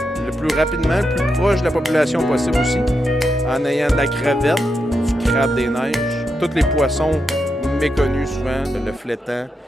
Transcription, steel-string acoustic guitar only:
0.00 0.83 F#2 medium
0.00 0.14 A#3 medium
0.00 0.90 C#4 medium
0.00 0.48 A#4 medium
0.15 0.90 A#3 medium
0.49 0.90 A#4 medium
0.83 1.16 B2 medium
1.17 3.89 B2 medium
1.51 2.18 D#4 medium
1.85 2.86 B3 medium
2.19 3.54 D#4 medium
2.53 3.20 B4 medium
2.87 3.96 B3 medium
3.21 3.96 B4 medium
3.56 3.96 D#4 soft
3.89 6.61 A#2 medium
4.24 4.91 D4 medium
4.57 5.58 A#3 medium
4.92 6.26 D4 medium
5.26 5.43 G#4 medium
5.43 5.92 A#4 medium
5.59 6.68 A#3 medium
5.93 6.68 A#4 medium
6.27 6.68 D4 medium
6.61 8.04 C#3 medium
6.95 7.62 F4 medium
7.30 8.31 C#4 medium
7.63 8.04 F4 medium
7.97 8.97 F#2 medium
8.31 8.97 A#3 medium
8.65 8.97 F#4 medium

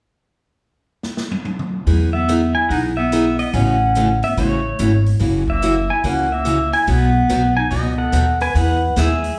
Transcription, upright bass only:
1.86 2.53 E2 medium
2.70 3.37 B1 medium
3.53 4.20 A1 loud
4.37 4.72 A1 medium
4.79 5.14 G#1 medium
5.20 5.87 F#1 medium
6.04 6.71 C#2 medium
6.88 7.21 B1 loud
7.29 7.64 B1 medium
7.71 8.06 C#2 medium
8.12 8.48 D#2 medium
8.55 8.88 E2 loud
8.96 9.32 D#2 medium

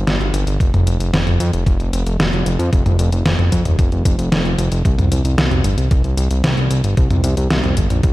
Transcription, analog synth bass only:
0.07 0.18 G1 loud
0.20 0.32 G1 medium
0.33 0.45 G1 medium
0.47 0.58 G1 medium
0.60 0.72 F1 loud
0.74 0.85 F1 medium
0.87 0.98 F1 loud
1.00 1.11 F1 medium
1.13 1.25 F1 loud
1.27 1.38 F1 medium
1.40 1.51 F2 loud
1.53 1.65 F1 medium
1.66 1.78 F1 loud
1.80 1.91 F1 medium
1.93 2.04 F1 medium
2.06 2.18 F1 medium
2.20 2.31 F1 loud
2.33 2.44 F1 medium
2.46 2.57 F1 loud
2.59 2.71 F2 medium
2.73 2.84 F1 loud
2.86 2.97 F1 medium
2.99 3.10 F1 medium
3.12 3.24 F1 medium
3.25 3.37 F1 loud
3.39 3.50 F1 medium
3.52 3.64 F2 loud
3.66 3.77 D#1 medium
3.79 3.90 F1 loud
3.92 4.03 F1 medium
4.05 4.17 F1 medium
4.18 4.30 F1 medium
4.32 4.43 F1 loud
4.45 4.56 F1 medium
4.58 4.70 F1 loud
4.72 4.83 F1 medium
4.85 4.96 C2 loud
4.98 5.09 C2 medium
5.11 5.23 C2 medium
5.25 5.36 C2 medium
5.38 5.49 C2 loud
5.51 5.62 C2 medium
5.64 5.76 G1 medium
5.78 5.89 C2 medium
5.91 6.02 C2 loud
6.04 6.16 C2 medium
6.17 6.29 C2 medium
6.31 6.42 C2 medium
6.44 6.55 C2 loud
6.57 6.69 C2 medium
6.71 6.82 C2 medium
6.84 6.95 G1 medium
6.97 7.09 C2 loud
7.10 7.22 C2 medium
7.24 7.35 C2 medium
7.37 7.48 C2 medium
7.50 7.62 C2 loud
7.64 7.75 C2 medium
7.77 7.88 G1 loud
7.90 8.02 A#1 medium
8.03 8.12 C2 loud

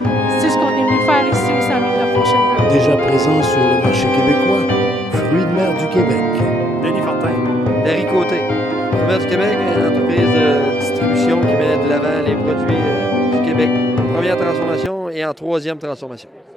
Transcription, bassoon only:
0.04 1.33 G#2 medium
1.32 2.60 G2 medium
2.58 3.84 F2 medium
3.84 4.68 G2 medium
4.69 4.90 G2 medium
5.12 5.99 D#3 medium
5.97 6.38 D3 medium
6.39 7.25 C3 medium
7.24 7.68 B2 medium
7.66 8.92 G#2 medium
8.92 9.33 G2 medium
9.34 11.40 G2 medium
11.43 11.98 F2 medium
12.28 12.71 G#2 medium
12.70 13.56 G2 medium
13.55 13.97 B2 medium
13.98 14.86 C3 medium

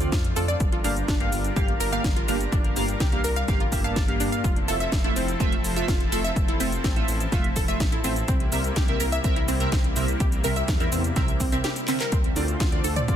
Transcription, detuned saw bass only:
0.12 0.31 F2 loud
0.36 0.55 F2 loud
0.60 0.79 G1 loud
0.84 1.03 G1 loud
1.08 1.27 G1 medium
1.32 1.51 G1 loud
1.56 1.75 G1 medium
1.80 1.99 G1 medium
2.04 2.23 G1 loud
2.28 2.47 G1 loud
2.52 2.71 G1 medium
2.76 2.95 G1 medium
3.00 3.19 C2 loud
3.24 3.43 C2 loud
3.48 3.67 G1 loud
3.72 3.91 G1 loud
3.96 4.15 G1 loud
4.20 4.30 G1 medium
4.44 4.63 F1 loud
4.68 4.87 F1 loud
4.92 5.11 F1 medium
5.16 5.35 F1 loud
5.40 5.59 F1 medium
5.64 5.83 F1 medium
5.88 6.07 F1 medium
6.12 6.31 F1 loud
6.36 6.55 F1 medium
6.60 6.79 F1 medium
6.84 7.03 A1 loud
7.08 7.27 A1 loud
7.32 7.51 F1 medium
7.56 7.75 F1 loud
7.80 7.99 A1 loud
8.04 8.23 A1 loud
8.28 8.47 C2 medium
8.52 8.71 C2 loud
8.76 8.95 C2 medium
9.00 9.19 C2 loud
9.24 9.43 C2 medium
9.48 9.67 C2 loud
9.72 9.91 C2 medium
9.96 10.15 C2 loud
10.20 10.39 C2 medium
10.44 10.63 C2 medium
10.68 10.87 E2 loud
10.92 11.11 E2 loud
11.16 11.35 C2 medium
11.40 11.59 C2 loud
12.12 12.31 D2 loud
12.36 12.55 D2 loud
12.60 12.79 D2 medium
12.84 13.03 D2 loud
13.08 13.15 D2 medium

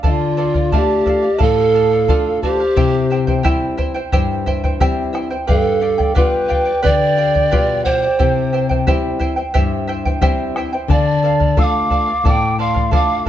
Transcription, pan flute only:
0.07 0.76 F4 medium
0.75 1.43 G4 medium
1.41 2.42 A4 loud
2.42 3.41 G4 loud
5.50 6.16 A4 medium
6.15 6.84 B4 loud
6.83 7.84 D5 loud
7.85 8.83 C5 loud
10.92 11.61 D5 loud
11.60 12.29 F5 medium
12.28 12.59 G5 loud
12.60 12.91 F5 medium
12.95 13.25 F5 loud

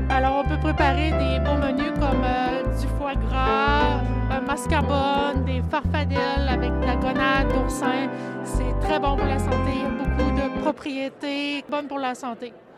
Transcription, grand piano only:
0.00 0.73 F3 medium
0.00 0.78 G3 soft
0.00 0.78 G#3 medium
0.00 0.79 C4 medium
0.00 0.79 F4 medium
0.00 0.79 G#4 medium
0.00 0.79 C5 medium
0.00 0.78 D5 medium
0.10 0.74 G4 medium
0.10 0.79 G5 loud
0.78 1.09 F4 medium
0.78 1.12 F5 medium
1.11 3.77 F3 medium
1.11 3.77 G3 soft
1.11 2.12 C4 soft
1.11 1.43 E4 medium
1.11 1.46 E5 loud
1.45 1.77 D4 medium
1.45 1.78 D5 medium
1.79 2.05 D4 medium
1.79 2.07 D5 medium
2.05 2.12 B4 medium
2.12 3.10 C4 medium
2.12 3.09 C5 medium
3.46 3.79 A3 medium
3.46 3.81 A4 medium
3.80 4.27 G3 soft
3.80 4.81 B3 medium
3.80 4.27 C4 medium
3.80 5.78 B4 loud
4.82 5.12 G3 soft
4.82 5.12 B3 soft
4.82 5.13 C4 soft
6.16 6.80 B3 medium
6.16 6.85 B4 medium
6.50 7.47 E3 medium
6.50 7.48 G3 soft
6.50 7.17 D4 medium
6.82 7.16 C4 medium
6.82 7.18 C5 medium
7.15 7.44 D4 medium
7.15 7.45 D5 medium
7.44 7.51 B4 medium
7.50 7.84 C4 medium
7.50 7.85 C5 medium
7.83 8.83 B3 medium
7.83 8.88 B4 medium
8.85 9.18 G3 medium
8.85 9.19 G4 medium
9.18 9.52 G#3 medium
9.18 9.67 F4 medium
9.18 9.66 G4 medium
9.18 9.54 G#4 medium
9.52 10.18 C4 medium
9.52 10.18 C5 loud
10.19 10.70 C4 medium
10.19 10.70 C5 medium

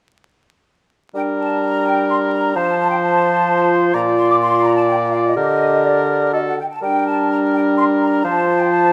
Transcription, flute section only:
1.15 1.21 G5 soft
1.39 1.62 A5 soft
1.62 1.85 A#5 medium
1.86 2.09 G5 soft
2.09 2.15 C6 medium
2.33 2.55 A#5 soft
2.56 2.78 A5 medium
2.79 2.90 A5 medium
2.90 2.95 G5 soft
3.02 3.70 A5 medium
3.93 3.99 A#5 medium
4.17 4.29 C6 medium
4.29 4.35 D6 medium
4.41 4.64 C6 medium
4.64 4.76 A#5 medium
4.76 4.82 A5 medium
4.88 4.94 G5 medium
5.12 5.18 F5 soft
5.25 5.36 D#5 soft
5.37 5.84 D#5 medium
5.86 6.34 D5 soft
6.34 6.40 D#5 soft
6.47 6.58 F#5 soft
6.59 6.64 G5 soft
6.71 6.83 A5 soft
6.82 7.06 G5 medium
7.07 7.30 A5 soft
7.30 7.36 A#5 soft
7.54 7.60 G5 soft
7.77 7.83 C6 medium
8.01 8.24 A#5 soft
8.24 8.46 A5 medium
8.47 8.59 A5 soft
8.59 8.71 G5 soft
8.70 8.92 A5 medium

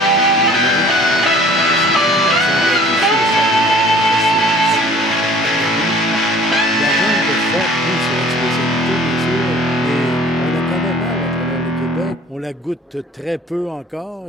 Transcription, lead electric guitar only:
0.00 0.48 G4 medium
0.48 0.54 A5 medium
0.54 0.90 G5 medium
0.90 1.22 F#5 medium
1.26 1.96 E5 medium
1.96 2.31 D5 medium
2.31 2.80 F#5 medium
2.80 2.96 E5 medium
3.03 4.73 A4 medium
6.52 7.19 A5 medium

